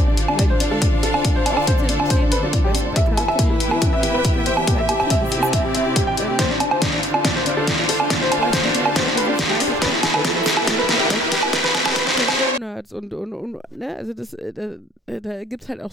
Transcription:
Already playing: D3 C4 D4 F4 G4 A4 C5 D5 F5, riser
0.07 D4
0.17 closed hi-hat
0.28 D4, low woodblock
0.39 D4, kick, closed hi-hat
0.50 C5
0.60 D4, closed hi-hat
0.71 A4
0.82 D4, kick, closed hi-hat
0.93 D4
1.03 A4, closed hi-hat
1.14 D4, low woodblock
1.25 D4, kick, closed hi-hat
1.36 C5
1.46 D4, closed hi-hat, low woodblock
1.57 D4, low woodblock
1.67 C5, kick, closed hi-hat
1.78 D4
1.89 D4, closed hi-hat
2.00 D4, low woodblock
2.10 C5, kick, closed hi-hat
2.21 D4
2.32 B4, closed hi-hat
2.43 D4
2.53 D4, kick, closed hi-hat
2.64 G4
2.75 D4, closed hi-hat
2.86 D4
2.96 E3 E4 G4 B4 E5, kick, closed hi-hat
3.07 E4
3.16 E4 B4 E5, closed hi-hat, low woodblock
3.28 E5, low woodblock
3.39 E4, kick, closed hi-hat
3.50 E4
3.60 G5, closed hi-hat
3.71 E4, low woodblock
3.82 E4, kick, closed hi-hat
3.93 E5
4.03 E4, closed hi-hat
4.14 B4
4.25 E4, kick, closed hi-hat
4.36 E4
4.46 C5, closed hi-hat
4.57 G4, low woodblock
4.67 C3 C4 E4 G4, kick, closed hi-hat
4.78 E5
4.83 D5
4.89 G4, closed hi-hat, low woodblock
4.99 G4, low woodblock
5.10 E5, kick, closed hi-hat
5.21 G4
5.32 G4, closed hi-hat
5.43 G4, low woodblock
5.53 E5, kick, closed hi-hat
5.64 G4
5.75 E5, closed hi-hat
5.86 G4
5.96 G4, kick, closed hi-hat
6.07 G5
6.17 G4, closed hi-hat
6.28 G4
6.39 D3 D4 F4 C5, kick, snare, closed hi-hat
6.50 D4
6.60 D4, closed hi-hat, low woodblock
6.68 A4 C5 F5, low woodblock
6.82 D4, kick, snare, closed hi-hat
6.93 D4
7.03 closed hi-hat
7.14 D4, low woodblock
7.25 D4, kick, snare, closed hi-hat
7.36 C5
7.46 D4, closed hi-hat
7.57 A4
7.67 D4, kick, snare, closed hi-hat
7.79 D4
7.89 A4, open hi-hat
8.00 D4, low woodblock
8.10 D4, kick, snare, closed hi-hat
8.21 C5
8.32 D4, closed hi-hat, low woodblock
8.43 D4, low woodblock
8.53 C5, kick, snare, closed hi-hat
8.64 D4
8.75 D4, closed hi-hat
8.86 D4, low woodblock
8.96 C5, kick, snare, closed hi-hat
9.07 D4
9.17 B4, closed hi-hat
9.28 D4
9.39 D4, kick, snare, closed hi-hat
9.50 G4
9.60 D4, open hi-hat
9.71 D4
9.82 E3 E4 G4 B4, kick, snare, closed hi-hat
9.88 B4
9.93 E4
9.98 E5
10.03 E4, snare, closed hi-hat, low woodblock
10.14 B4, low woodblock
10.25 E4, kick, snare, closed hi-hat
10.36 E4
10.46 snare, closed hi-hat
10.57 E4 G5, low woodblock
10.67 E4, kick, snare, closed hi-hat
10.78 B4
10.89 E4, snare, closed hi-hat
11.00 G4
11.10 E4, kick, snare, closed hi-hat
11.21 E4
11.32 G4, snare, open hi-hat
11.43 C4, low woodblock
11.53 C3 C4, kick, snare, closed hi-hat
11.64 G4 B4, snare
11.75 C4, snare, closed hi-hat, low woodblock
11.86 C4, snare, low woodblock
11.96 B4, kick, snare, closed hi-hat
12.07 C4, snare
12.12 D5
12.17 C4, snare, closed hi-hat
12.28 C4, snare, low woodblock
12.39 C5, swell
12.50 C4

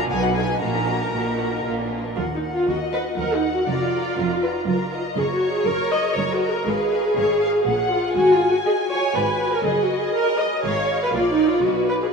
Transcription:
Already playing: A#3 D4 A#4
0.09 B1 B2 B3 G#4 G#5
0.23 D#4 F#4 B4 F#5
0.37 B3 G#4 G#5
0.49 D#4 B4
0.61 A#1 A#2 A#3 F#4 A#4 A#5
0.75 D#4 A#4
0.87 A#3 F#4
1.00 D#4 A#4
1.13 A#1 A#2 A#3 F#4
1.26 D#4 A#4
1.39 A#3 F#4
1.52 D#4 A#4
1.65 A#1 A#2 A#3 F4
1.78 D4 A#4
1.90 A#3 F4
2.04 D4 A#4
2.17 D#2 F4 F#5
2.36 D#4
2.43 F#5
2.52 F4
2.67 D#2 F#4 D#5 F#5
2.92 B4 F#5
3.17 D#2 A#4 F#5
3.36 D#4
3.43 F#5
3.52 F#4
3.68 F1 F2 F4 D5 A#5
3.93 A#5
4.17 F1 F2 A#4 A#5
4.43 B4 A#5
4.67 F#1 F#2 A#4 A#5
4.93 D#5 A#5
5.17 F#1 F#2 G#4 C#5 A#5
5.35 F#4
5.43 A#5
5.52 G#4
5.67 F#1 F#2 A#4 A#5
5.91 D#5 A#5
6.16 F#1 F#2 A#4 C#5 A#5
6.34 F#4
6.42 A#5
6.51 A#4
6.66 G#1 G#2 G#4 B4 F5
6.91 F5
7.16 G#1 G#2 C#5 F5
7.41 F5
7.66 A#1 A#2 F#5
7.91 F4 F#5
8.15 G#1 G#2 F#4 G#5
8.34 F4
8.50 F#4
8.65 G#4 D#5
8.91 C#5
9.15 G#1 G#2 B4 D5
9.54 A#4
9.65 F#1 F#2 G#4 D#5
9.83 F#4
9.99 G#4
10.15 A#4 D#5
10.40 D#5
10.64 G#1 G#2 C#5 D#5 F5
11.03 B4
11.14 A#1 A#2 F4 D5
11.32 D#4
11.48 F4
11.64 B1 B2 F#4 B4 D#5
11.89 B4
12.02 G#4

